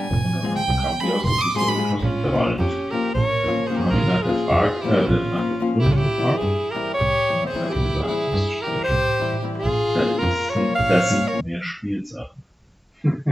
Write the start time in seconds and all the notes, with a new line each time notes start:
0.00 G#5
0.11 F1, darbuka dum
0.30 darbuka tek
0.43 G#3 C4 F4 G#4, darbuka tek
0.56 G5
0.68 C2, darbuka tek
0.87 darbuka tek
1.00 G#3 C4 F4 G#4 B5, darbuka tek
1.15 darbuka tek
1.25 F1 C6, darbuka dum
1.38 D6 D#6, darbuka dum
1.54 G#3 C4 F4 G#4 C6, darbuka dum
1.67 B5, darbuka dum
1.75 G#3 C4 F4 G#4
1.79 darbuka tek
1.91 darbuka tek
2.01 A#1 C#4 F4, darbuka dum
2.34 F3 A#3 C#4 F4, darbuka tek
2.58 F2 C#4 G4, darbuka tek
2.77 darbuka tek
2.91 F3 A#3 C#4 F4 G4 A#4
3.05 darbuka tek
3.14 A#1 A#4 C#5, darbuka dum
3.46 F3 A#3 C#4 F4, darbuka tek
3.67 F3 A#3 G#4 C5, darbuka tek
3.71 C#4 F4 G4
3.76 G#4 A#4 C5
3.81 darbuka tek
3.89 A#1 F4 A#4
3.93 darbuka dum
4.22 F4 G#4
4.27 F3 A#3 C#4 F4, darbuka tek
4.50 F2, darbuka tek
4.69 darbuka tek
4.80 F3 E4 G4, darbuka tek
4.85 A#3 C#4 F4
4.97 darbuka tek
5.06 A#1 C#4 F4, darbuka dum
5.24 darbuka tek
5.37 F3 A#3 C#4 F4, darbuka tek
5.60 F3 A#3 C#4 F4, darbuka tek
5.74 darbuka tek
5.80 E4 G4
5.85 C2, darbuka dum
5.91 C#4 F4
5.96 E4 G4
6.18 E3 G3 C4 E4, darbuka tek
6.32 darbuka tek
6.37 E4 G#4
6.41 G2, darbuka tek
6.60 darbuka tek
6.71 E3 G4 A#4
6.75 G3 C4 E4, darbuka tek
6.90 C#5, darbuka tek
6.96 C2 G4
7.01 darbuka dum
7.15 darbuka tek
7.29 E3 G3 C4 E4, darbuka tek
7.46 G#4 C5
7.54 E3 G3 C4 E4, darbuka tek
7.65 darbuka tek
7.69 E4 G4
7.76 C2, darbuka dum
7.94 darbuka tek
8.03 E4 G#4
8.09 E3 G3 C4 E4, darbuka tek
8.32 G2, darbuka tek
8.50 darbuka tek
8.62 G4 A#4
8.66 E3 G3 C4 E4, darbuka tek
8.79 darbuka tek
8.84 G4 C5
8.89 C2, darbuka dum
9.08 darbuka dum
9.19 E3 G3 C4 E4, darbuka dum
9.33 darbuka dum
9.42 E3 G3 C4 E4, darbuka tek
9.55 G#4, darbuka tek
9.61 A#1 F4
9.67 darbuka dum
9.97 F3 A#3 C#4 F4, darbuka tek
10.12 darbuka tek
10.18 F4 A#4
10.22 F2, darbuka tek
10.41 darbuka tek
10.50 A#4 C#5
10.55 F3 A#3 C#4 F4, darbuka tek
10.69 darbuka tek
10.75 C#5 F5
10.80 A#1, darbuka dum
10.95 darbuka tek
11.09 F3 A#3 C#4 F4, darbuka tek
11.27 A#4 C#5
11.33 F3 A#3 C#4 F4, darbuka tek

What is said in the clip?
Und dann kam wie aus der Pistole geschossen, der Wald. Und dann habe ich nach der, Frage, äh, nach der Begründung gefragt. Und dann hat er gesagt, das ist sehr schön. Da, ist, da sind mehr Spielsachen.